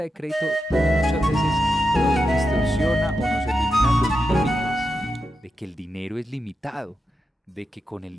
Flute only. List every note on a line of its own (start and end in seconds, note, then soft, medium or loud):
0.30 0.58 D#5 medium
0.73 1.01 E5 medium
1.03 1.09 G#5 medium
1.23 1.28 C#6 medium
1.34 1.97 A#5 medium
1.96 2.18 G#5 medium
2.16 2.27 F#5 medium
2.27 2.49 E5 medium
2.47 2.77 D#5 medium
2.79 3.06 D#5 medium
3.21 3.46 F#5 medium
3.47 3.53 A5 medium
3.52 3.69 A#5 medium
3.72 3.86 D#6 medium
3.85 4.01 C#6 medium
4.03 4.06 B5 medium
4.10 4.17 A5 medium
4.15 4.32 A#5 medium
4.34 4.43 G#5 medium
4.46 5.51 F#5 medium